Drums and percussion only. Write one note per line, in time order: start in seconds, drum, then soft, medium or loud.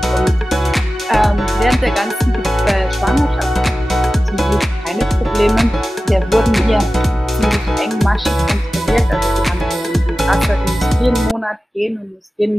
0.03 open hi-hat loud
0.17 closed hi-hat soft
0.27 kick loud
0.27 cross-stick medium
0.27 closed hi-hat medium
0.41 cross-stick medium
0.51 open hi-hat loud
0.65 closed hi-hat medium
0.75 kick loud
0.75 clap loud
0.75 closed hi-hat medium
1.00 open hi-hat medium
1.14 closed hi-hat soft
1.24 kick loud
1.24 closed hi-hat medium
1.48 open hi-hat loud
1.62 closed hi-hat soft
1.72 kick loud
1.72 clap loud
1.72 closed hi-hat medium
1.96 open hi-hat medium
2.10 cross-stick medium
2.10 closed hi-hat medium
2.20 kick loud
2.20 cross-stick medium
2.20 closed hi-hat medium
2.34 cross-stick medium
2.45 open hi-hat loud
2.59 closed hi-hat medium
2.69 kick loud
2.69 clap loud
2.69 closed hi-hat medium
2.93 open hi-hat medium
3.07 closed hi-hat soft
3.17 kick loud
3.17 closed hi-hat medium
3.41 open hi-hat medium
3.56 closed hi-hat medium
3.65 kick loud
3.65 clap loud
3.65 closed hi-hat medium
3.90 open hi-hat medium
4.04 cross-stick medium
4.04 closed hi-hat soft
4.14 kick loud
4.14 cross-stick medium
4.14 closed hi-hat medium
4.28 cross-stick medium
4.38 open hi-hat loud
4.52 closed hi-hat medium
4.62 kick loud
4.62 clap loud
4.62 closed hi-hat medium
4.86 open hi-hat medium
5.01 closed hi-hat medium
5.11 kick loud
5.11 closed hi-hat medium
5.35 open hi-hat medium
5.49 closed hi-hat medium
5.59 kick loud
5.59 clap loud
5.59 closed hi-hat medium
5.83 open hi-hat medium
5.97 cross-stick medium
5.97 closed hi-hat medium
6.08 kick loud
6.08 cross-stick medium
6.08 closed hi-hat medium
6.22 cross-stick medium
6.32 open hi-hat loud
6.46 kick medium
6.46 closed hi-hat medium
6.56 kick loud
6.56 clap loud
6.56 closed hi-hat medium
6.80 open hi-hat medium
6.94 closed hi-hat medium
7.04 kick loud
7.04 closed hi-hat medium
7.28 open hi-hat loud
7.42 clap soft
7.42 closed hi-hat medium
7.52 kick loud
7.52 clap loud
7.52 closed hi-hat medium
7.77 open hi-hat medium
7.91 cross-stick medium
7.91 closed hi-hat medium
8.01 kick loud
8.01 cross-stick medium
8.01 closed hi-hat medium
8.01 tambourine soft
8.01 high conga medium
8.15 cross-stick medium
8.25 open hi-hat loud
8.25 tambourine loud
8.39 closed hi-hat medium
8.39 tambourine soft
8.39 high conga medium
8.49 kick loud
8.49 clap loud
8.49 closed hi-hat medium
8.49 tambourine soft
8.73 open hi-hat loud
8.73 tambourine medium
8.73 high conga loud
8.88 closed hi-hat medium
8.88 tambourine soft
8.98 kick loud
8.98 closed hi-hat medium
8.98 tambourine soft
9.12 high conga medium
9.22 open hi-hat loud
9.22 tambourine medium
9.35 closed hi-hat medium
9.35 tambourine soft
9.45 kick loud
9.45 clap loud
9.45 closed hi-hat medium
9.45 tambourine soft
9.60 high conga loud
9.71 open hi-hat medium
9.71 tambourine medium
9.84 cross-stick medium
9.84 closed hi-hat medium
9.84 tambourine medium
9.94 kick loud
9.94 cross-stick medium
9.94 closed hi-hat medium
9.94 tambourine soft
9.94 high conga medium
10.09 cross-stick medium
10.19 open hi-hat loud
10.19 tambourine medium
10.33 closed hi-hat medium
10.33 tambourine soft
10.33 high conga medium
10.43 kick loud
10.43 clap loud
10.43 closed hi-hat medium
10.43 tambourine soft
10.67 open hi-hat medium
10.67 tambourine loud
10.67 high conga medium
10.81 closed hi-hat medium
10.81 tambourine soft
10.91 kick loud
10.91 closed hi-hat medium
10.91 tambourine soft
11.05 high conga medium
11.15 open hi-hat loud
11.15 tambourine loud